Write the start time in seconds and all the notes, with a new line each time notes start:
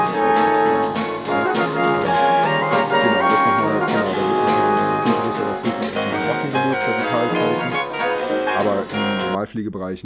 0.06 F1 F2 C#3 D#3 A3 C#4 F4, ride
0.10 D#4 A4 C#5 G#5
0.36 F#1 F2 D#3 A3 C#4, snare, hi-hat pedal, ride
0.54 ride
0.65 G#1 F2 D#3 A3 C#4, ride
0.84 ride
0.95 A1 F2 D#3 A3 C#4, snare, hi-hat pedal, ride
1.24 A#1 A#2 C#3 F3 G#3 A#3 C#4 F4 G#4 A#4 F5, ride
1.43 D#4 F#4 G#4 C5 F#5, muted upright bass stroke
1.53 C2 A#2 F3 G#3 C#4 F4 G#4 A#4 F5, snare, hi-hat pedal, ride
1.72 G#3 C#4 F4 G#4 A#4 F5, ride
1.83 C#2 A#2 F3 G#3 C#4, ride
2.01 C#3 F3 G#3 F4 A#4 C#5 G#5, kick, crash
2.11 F2 A#2 F3 G#3 C#4, hi-hat pedal
2.40 D#2 C#3 D#3 G3 A#3 C#4 F4 G4 C#5 F5 A#5, ride
2.60 C4 G#4 C#5 F5 C6
2.70 A#2 C#3 D#3 G3 A#3 C#4 F4 G4 C#5 F5 A#5, snare, hi-hat pedal, ride
2.89 C#3 G3 A#3 G4 C#5 F5 A#5, ride
2.99 G2 D#3 C#4 F4, ride
3.03 G4
3.17 G3 A#3 C#4 A#4 F5 G5 C#6
3.29 F2 D#3 C#4 F4 G4, snare, hi-hat pedal, ride
3.47 ride
3.57 D#2 G#2 C3 F#3 G#3 A#3 C4 D#4 F#4, ride
3.61 A#3 C4 F#4 A#4 D#5
3.78 C#4 F4 F#4 A#4 F5
3.88 C#2 G#2 F#3 A#3 C4 D#4, snare, hi-hat pedal, ride
3.92 C4 F#4 A#4 D#5
4.06 C3 D#3 G#3, kick, crash
4.11 F#4 C5 D#5 G#5
4.17 C2 G#2 F#3 A#3 C4
4.47 A#1 G#2 F#3 A#3 C4, snare, hi-hat pedal, ride
4.64 muted upright bass stroke, ride
4.75 G#1 G#2 F#3 A#3 C4, ride
5.04 F#1 G#2 F#3 A#3 C4, snare, hi-hat pedal, ride
5.24 ride
5.34 F1 G#2 F#3 A#3 C4, ride
5.51 muted upright bass stroke
5.63 F#1 G#2 F#3 A#3 C4, snare, hi-hat pedal
5.81 snare
5.92 G#1 G#2 F#3 A#3 C4 F#4 A#4 D#5, kick, crash
6.10 A#3 D#4 G#4 A#4 C5 F#5, kick, crash
6.22 D#2 G#2 F#3 A#3 C4, hi-hat pedal
6.31 C2
6.40 G#1, ride
6.51 G#2 F#3 A#3 F#4 C5 D#5 G#5, ride
6.55 C4
6.71 D#4 A#4 C5 F#5
6.80 F#2 G#2 F#3 A#3 C4, hi-hat pedal, ride
6.98 D#4 B4 C#5 F5, snare, ride
7.02 G#4 B4 F5
7.10 F2 C#3 F3 B3 D#4, ride
7.29 F3 A#3 B3 D#4 F4 G#4
7.33 D#5
7.39 D#2 C#3 F3 B3 D#4, hi-hat pedal, ride
7.58 D#4 B4 C#5 F5, ride
7.69 C#2 C#3 F3 B3 D#4 F4 G#4 C#5, ride
7.89 F#3 B3 D#4 A#4
7.98 A#1 C#3 F3 B3 D#4 B4 C#5 F5, hi-hat pedal, ride
8.03 G#3 D#4 F4 B4
8.17 A#3 D#4 F#4 C5, kick, crash
8.29 G#1 G#2 F#3 A#3 C4 D#4 G#4 C5
8.47 F#4 A#4 C5 G#5
8.58 F1 G#2 F#3 A#3 C4, snare, hi-hat pedal, ride
8.77 kick
8.88 F#1 G#2 F#3 A#3 C4, ride
8.93 F#3 C4 D#4 A#4
9.17 A#1 G#2 F#3 A#3 C4, hi-hat pedal, ride